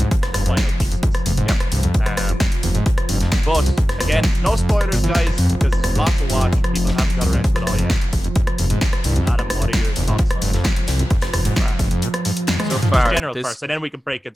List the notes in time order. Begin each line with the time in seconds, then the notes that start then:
Already playing: F3
0.00 G#2, closed hi-hat
0.11 F3, kick, closed hi-hat
0.22 F1, cross-stick, snare, closed hi-hat
0.34 F1 G2, cross-stick, snare, closed hi-hat, open hi-hat
0.46 F2, closed hi-hat
0.57 C3, kick, snare, closed hi-hat
0.69 closed hi-hat
0.80 F1, kick, closed hi-hat, open hi-hat
0.92 F2, closed hi-hat
1.03 F2, kick, closed hi-hat
1.15 cross-stick, closed hi-hat
1.26 F1 E2, closed hi-hat, open hi-hat
1.37 G#2, closed hi-hat
1.48 F3, kick, snare, closed hi-hat
1.60 cross-stick, closed hi-hat
1.72 C2 G2, closed hi-hat, open hi-hat
1.83 F2, closed hi-hat
1.94 C3, kick, closed hi-hat
2.06 F1, cross-stick, closed hi-hat
2.17 F1, cross-stick, closed hi-hat, open hi-hat
2.29 F2, closed hi-hat
2.40 F2, kick, snare, closed hi-hat
2.52 closed hi-hat
2.63 F1 E2, closed hi-hat, open hi-hat
2.75 G#2, closed hi-hat
2.86 F3, kick, closed hi-hat
2.98 cross-stick, closed hi-hat
3.09 F1 G2, closed hi-hat, open hi-hat
3.21 F2, snare, closed hi-hat
3.32 C3, kick, snare, closed hi-hat
3.43 closed hi-hat
3.55 C2, closed hi-hat, open hi-hat
3.66 F2, closed hi-hat
3.78 F2, kick, closed hi-hat
3.89 F1, cross-stick, snare, closed hi-hat
4.00 F1 E2, cross-stick, snare, closed hi-hat, open hi-hat
4.12 G#2, closed hi-hat
4.23 F3, kick, snare, closed hi-hat
4.35 closed hi-hat
4.46 F1 G2, kick, closed hi-hat, open hi-hat
4.58 F2, closed hi-hat
4.69 C3, kick, closed hi-hat
4.81 cross-stick, closed hi-hat
4.92 G1 A#2, closed hi-hat, open hi-hat
5.04 E3, closed hi-hat
5.15 A#2, kick, snare, closed hi-hat
5.27 F2, cross-stick, closed hi-hat
5.38 F2, closed hi-hat, open hi-hat
5.50 F1, closed hi-hat
5.61 F2, kick, closed hi-hat
5.72 F1, cross-stick, closed hi-hat
5.84 F1 E2, cross-stick, closed hi-hat, open hi-hat
5.95 G#2, closed hi-hat
6.06 F3, kick, snare, closed hi-hat
6.18 closed hi-hat
6.29 F1 G2, closed hi-hat, open hi-hat
6.41 F2, closed hi-hat
6.52 C3, kick, closed hi-hat
6.64 cross-stick, closed hi-hat
6.75 F1, closed hi-hat, open hi-hat
6.87 F2, snare, closed hi-hat
6.98 F2, kick, snare, closed hi-hat
7.10 closed hi-hat
7.21 C2 E2, closed hi-hat, open hi-hat
7.33 G#2, closed hi-hat
7.44 F3, kick, closed hi-hat
7.56 F1, cross-stick, snare, closed hi-hat
7.67 F1 G2, cross-stick, snare, closed hi-hat, open hi-hat
7.79 F2, closed hi-hat
7.90 C3, kick, snare, closed hi-hat
8.01 closed hi-hat
8.13 F1, kick, closed hi-hat, open hi-hat
8.24 F2, closed hi-hat
8.36 F2, kick, closed hi-hat
8.47 cross-stick, closed hi-hat
8.58 F1 E2, closed hi-hat, open hi-hat
8.70 G#2, closed hi-hat
8.81 F3, kick, snare, closed hi-hat
8.93 cross-stick, closed hi-hat
9.04 C2 G2, closed hi-hat, open hi-hat
9.16 F2, closed hi-hat
9.27 C3, kick, closed hi-hat
9.39 F1, cross-stick, closed hi-hat
9.50 F1, cross-stick, closed hi-hat, open hi-hat
9.62 F2, closed hi-hat
9.73 F2, kick, snare, closed hi-hat
9.84 closed hi-hat
9.96 F1 E2, closed hi-hat, open hi-hat
10.08 G#2, closed hi-hat
10.19 F3, kick, closed hi-hat
10.31 cross-stick, closed hi-hat
10.42 F1 G2, closed hi-hat, open hi-hat
10.53 F2, snare, closed hi-hat
10.64 C3, kick, snare, closed hi-hat
10.76 closed hi-hat
10.87 C2, snare, closed hi-hat, open hi-hat
10.99 F2, closed hi-hat
11.10 F2, kick, closed hi-hat
11.22 F1, cross-stick, snare, closed hi-hat
11.33 F1 E2, cross-stick, open hi-hat
11.45 G#2, closed hi-hat
11.56 F3, kick, snare, closed hi-hat
11.68 closed hi-hat
11.79 F1 G2, kick, closed hi-hat, open hi-hat
11.91 F2, closed hi-hat
12.02 C3, closed hi-hat
12.14 cross-stick, closed hi-hat
12.25 G2, closed hi-hat, open hi-hat
12.37 closed hi-hat
12.47 F2, snare, closed hi-hat, high tom
12.60 G#3, cross-stick, closed hi-hat, high tom
12.70 F2, snare, closed hi-hat, open hi-hat
12.82 F3, closed hi-hat, mid tom
12.94 F2 F3, kick, closed hi-hat
13.05 F1, cross-stick, closed hi-hat
13.17 F1 E2, cross-stick, closed hi-hat, open hi-hat